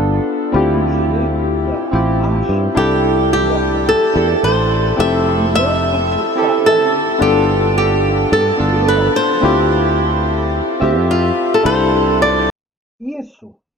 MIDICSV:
0, 0, Header, 1, 4, 480
1, 0, Start_track
1, 0, Key_signature, 0, "major"
1, 0, Tempo, 555556
1, 469, Time_signature, 4, 2, 24, 8
1, 10801, End_track
2, 0, Start_track
2, 0, Title_t, "Nylon-string guitar"
2, 0, Program_c, 0, 24
2, 2396, Note_on_c, 0, 67, 88
2, 2868, Note_off_c, 0, 67, 0
2, 2878, Note_on_c, 0, 67, 81
2, 3355, Note_off_c, 0, 67, 0
2, 3358, Note_on_c, 0, 69, 83
2, 3834, Note_off_c, 0, 69, 0
2, 3837, Note_on_c, 0, 72, 93
2, 4316, Note_off_c, 0, 72, 0
2, 4320, Note_on_c, 0, 76, 101
2, 4788, Note_off_c, 0, 76, 0
2, 4799, Note_on_c, 0, 76, 97
2, 5753, Note_off_c, 0, 76, 0
2, 5757, Note_on_c, 0, 69, 87
2, 6237, Note_on_c, 0, 67, 94
2, 6247, Note_off_c, 0, 69, 0
2, 6709, Note_off_c, 0, 67, 0
2, 6719, Note_on_c, 0, 67, 84
2, 7196, Note_on_c, 0, 69, 91
2, 7208, Note_off_c, 0, 67, 0
2, 7672, Note_off_c, 0, 69, 0
2, 7676, Note_on_c, 0, 71, 84
2, 7912, Note_off_c, 0, 71, 0
2, 7916, Note_on_c, 0, 72, 87
2, 9558, Note_off_c, 0, 72, 0
2, 9597, Note_on_c, 0, 65, 77
2, 9973, Note_on_c, 0, 69, 73
2, 9981, Note_off_c, 0, 65, 0
2, 10071, Note_off_c, 0, 69, 0
2, 10074, Note_on_c, 0, 72, 93
2, 10518, Note_off_c, 0, 72, 0
2, 10558, Note_on_c, 0, 74, 83
2, 10801, Note_off_c, 0, 74, 0
2, 10801, End_track
3, 0, Start_track
3, 0, Title_t, "Synth keys"
3, 0, Program_c, 1, 88
3, 0, Control_c, 1, 64, 127
3, 0, Note_on_c, 1, 59, 80
3, 0, Note_on_c, 1, 62, 74
3, 0, Note_on_c, 1, 65, 70
3, 0, Note_on_c, 1, 69, 85
3, 434, Note_off_c, 1, 59, 0
3, 440, Note_off_c, 1, 62, 0
3, 444, Note_off_c, 1, 65, 0
3, 450, Note_off_c, 1, 69, 0
3, 450, Note_on_c, 1, 60, 89
3, 460, Note_on_c, 1, 64, 81
3, 470, Note_on_c, 1, 65, 80
3, 479, Control_c, 1, 64, 0
3, 482, Note_on_c, 1, 67, 94
3, 629, Control_c, 1, 64, 127
3, 1635, Note_off_c, 1, 60, 0
3, 1640, Note_off_c, 1, 64, 0
3, 1645, Note_off_c, 1, 65, 0
3, 1651, Note_off_c, 1, 67, 0
3, 1653, Note_on_c, 1, 60, 78
3, 1665, Note_on_c, 1, 64, 73
3, 1675, Note_on_c, 1, 65, 68
3, 1685, Note_on_c, 1, 67, 89
3, 2356, Note_off_c, 1, 60, 0
3, 2362, Note_off_c, 1, 64, 0
3, 2367, Note_off_c, 1, 65, 0
3, 2372, Note_off_c, 1, 67, 0
3, 2374, Note_on_c, 1, 62, 88
3, 2386, Note_on_c, 1, 64, 84
3, 2396, Note_on_c, 1, 67, 78
3, 2402, Control_c, 1, 64, 0
3, 2406, Note_on_c, 1, 69, 94
3, 2525, Control_c, 1, 64, 127
3, 3557, Note_off_c, 1, 62, 0
3, 3562, Note_off_c, 1, 64, 0
3, 3567, Note_off_c, 1, 67, 0
3, 3573, Note_off_c, 1, 69, 0
3, 3573, Note_on_c, 1, 62, 81
3, 3584, Note_on_c, 1, 64, 70
3, 3594, Note_on_c, 1, 67, 73
3, 3604, Note_on_c, 1, 69, 86
3, 4276, Note_off_c, 1, 62, 0
3, 4281, Note_off_c, 1, 64, 0
3, 4287, Note_off_c, 1, 67, 0
3, 4291, Note_on_c, 1, 60, 86
3, 4292, Note_off_c, 1, 69, 0
3, 4300, Note_on_c, 1, 64, 79
3, 4312, Note_on_c, 1, 67, 82
3, 4322, Control_c, 1, 64, 0
3, 4322, Note_on_c, 1, 69, 97
3, 4458, Control_c, 1, 64, 127
3, 5475, Note_off_c, 1, 60, 0
3, 5480, Note_off_c, 1, 64, 0
3, 5486, Note_off_c, 1, 67, 0
3, 5491, Note_off_c, 1, 69, 0
3, 5491, Note_on_c, 1, 60, 78
3, 5499, Note_on_c, 1, 64, 76
3, 5511, Note_on_c, 1, 67, 75
3, 5521, Note_on_c, 1, 69, 90
3, 6195, Note_off_c, 1, 60, 0
3, 6199, Note_off_c, 1, 64, 0
3, 6205, Note_off_c, 1, 67, 0
3, 6209, Note_on_c, 1, 59, 91
3, 6210, Note_off_c, 1, 69, 0
3, 6219, Note_on_c, 1, 62, 82
3, 6228, Note_on_c, 1, 65, 83
3, 6240, Control_c, 1, 64, 0
3, 6240, Note_on_c, 1, 69, 99
3, 6385, Control_c, 1, 64, 127
3, 7394, Note_off_c, 1, 59, 0
3, 7399, Note_off_c, 1, 62, 0
3, 7404, Note_off_c, 1, 65, 0
3, 7407, Note_on_c, 1, 59, 86
3, 7409, Note_off_c, 1, 69, 0
3, 7417, Note_on_c, 1, 62, 76
3, 7428, Note_on_c, 1, 65, 73
3, 7437, Note_on_c, 1, 69, 91
3, 8113, Note_off_c, 1, 59, 0
3, 8118, Note_off_c, 1, 62, 0
3, 8124, Note_off_c, 1, 65, 0
3, 8128, Note_off_c, 1, 69, 0
3, 8133, Note_on_c, 1, 60, 90
3, 8141, Note_on_c, 1, 64, 79
3, 8152, Note_on_c, 1, 65, 89
3, 8161, Control_c, 1, 64, 0
3, 8162, Note_on_c, 1, 67, 105
3, 8317, Control_c, 1, 64, 127
3, 9316, Note_off_c, 1, 60, 0
3, 9320, Note_off_c, 1, 64, 0
3, 9326, Note_off_c, 1, 65, 0
3, 9330, Note_on_c, 1, 60, 85
3, 9331, Note_off_c, 1, 67, 0
3, 9339, Note_on_c, 1, 76, 75
3, 9350, Note_on_c, 1, 65, 76
3, 9359, Note_on_c, 1, 67, 91
3, 10035, Note_off_c, 1, 60, 0
3, 10039, Note_off_c, 1, 76, 0
3, 10045, Note_off_c, 1, 65, 0
3, 10049, Note_off_c, 1, 67, 0
3, 10050, Note_on_c, 1, 62, 93
3, 10062, Note_on_c, 1, 64, 84
3, 10071, Note_on_c, 1, 67, 81
3, 10080, Note_on_c, 1, 69, 105
3, 10081, Control_c, 1, 64, 0
3, 10247, Control_c, 1, 64, 127
3, 10801, Note_off_c, 1, 62, 0
3, 10801, Note_off_c, 1, 64, 0
3, 10801, Note_off_c, 1, 67, 0
3, 10801, Note_off_c, 1, 69, 0
3, 10801, End_track
4, 0, Start_track
4, 0, Title_t, "Fretless electric bass"
4, 0, Program_c, 2, 35
4, 0, Note_on_c, 2, 31, 86
4, 163, Note_off_c, 2, 31, 0
4, 468, Note_on_c, 2, 38, 86
4, 1479, Note_off_c, 2, 38, 0
4, 1668, Note_on_c, 2, 33, 84
4, 2083, Note_off_c, 2, 33, 0
4, 2151, Note_on_c, 2, 43, 71
4, 2308, Note_off_c, 2, 43, 0
4, 2391, Note_on_c, 2, 36, 92
4, 3400, Note_off_c, 2, 36, 0
4, 3591, Note_on_c, 2, 40, 94
4, 3748, Note_off_c, 2, 40, 0
4, 3830, Note_on_c, 2, 33, 73
4, 4244, Note_off_c, 2, 33, 0
4, 4311, Note_on_c, 2, 29, 91
4, 5320, Note_off_c, 2, 29, 0
4, 6231, Note_on_c, 2, 31, 94
4, 7125, Note_off_c, 2, 31, 0
4, 7190, Note_on_c, 2, 43, 93
4, 7348, Note_off_c, 2, 43, 0
4, 7430, Note_on_c, 2, 31, 94
4, 7844, Note_off_c, 2, 31, 0
4, 8148, Note_on_c, 2, 38, 92
4, 9159, Note_off_c, 2, 38, 0
4, 9346, Note_on_c, 2, 38, 93
4, 9482, Note_off_c, 2, 38, 0
4, 9482, Note_on_c, 2, 41, 98
4, 9762, Note_off_c, 2, 41, 0
4, 10066, Note_on_c, 2, 36, 94
4, 10801, Note_off_c, 2, 36, 0
4, 10801, End_track
0, 0, End_of_file